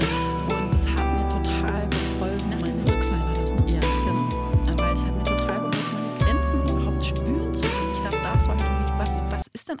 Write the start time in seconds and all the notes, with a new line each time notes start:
Already playing: C#2 B2 C#3 E3 G3 B3 E4 G4 C#5
0.01 B4, snare, closed hi-hat
0.50 A4, closed hi-hat
0.72 C#2, kick
0.97 G4, closed hi-hat
1.44 closed hi-hat
1.68 cross-stick
1.92 snare, closed hi-hat
2.39 closed hi-hat
2.83 B2 B3 D4, kick, closed hi-hat
2.87 B1 A3 D4 E4 A4 B4
3.35 closed hi-hat
3.58 B1, kick
3.82 B4, snare, closed hi-hat
4.07 B2
4.30 B1, closed hi-hat
4.53 B1, kick
4.78 D5, closed hi-hat
5.25 D5, closed hi-hat
5.49 cross-stick
5.73 snare, closed hi-hat
6.20 C#2 C#5, kick, closed hi-hat
6.64 C#3 G3 B3 E4, closed hi-hat
6.68 E4 G4 C#5
7.16 closed hi-hat
7.63 B4, snare, closed hi-hat
8.11 A4, closed hi-hat
8.34 C#2, kick
8.59 G4 F#5, closed hi-hat
9.06 closed hi-hat